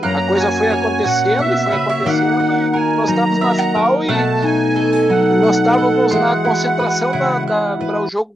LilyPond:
<<
  \new Staff \with { instrumentName = "Accordion" } { \time 6/8 \key fis \mixolydian \tempo 4. = 59 ais''8 gis''4 fis''8 e''4 | fis''4 gis''8 ais''4 r8 | a''8 gis''4 fis''4. | fis''2 r4 | }
  \new Staff \with { instrumentName = "Mandolin" } { \time 6/8 \key fis \mixolydian <ais fis''>8 fis'8 cis''8 fis'8 fis''8 b'16 cis''16 | <ais fis''>8 dis'8 ais'8 dis'8 e''16 fis''16 ais'8 | <a fis''>8 dis'8 a'8 dis'8 fis''8 a'8 | <gis fis''>8 e'8 b'8 e'8 fis''8 b'8 | }
  \new Staff \with { instrumentName = "Tonewheel organ" } { \time 6/8 \key fis \mixolydian << { cis''2. | dis''2. | dis''2. | e''2. | } \\ { <ais fis'>2.~ | <ais fis'>2. | <b a'>2. | <gis fis'>2. | } >> }
  \new Staff \with { instrumentName = "Steel-string acoustic guitar" } { \time 6/8 \key fis \mixolydian << { cis'8 fis'8 ais'2 | fis'8 ais'8 ais'8 ais'8 fis'8 ais'8 | a8 dis'8 fis'16 a'16 dis'8 a8 a'8 | e'8 fis'8 fis'2 | } \\ { fis,4. ais,8 b,8 cis8 | dis4. fis4. | b,4. fis4. | e4. cis8 r8 e8 | } >> }
>>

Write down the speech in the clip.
a coisa foi acontecendo e foi acontecendo, e nós estávamos na final e, e nós estávamos na concentração da, da para o jogo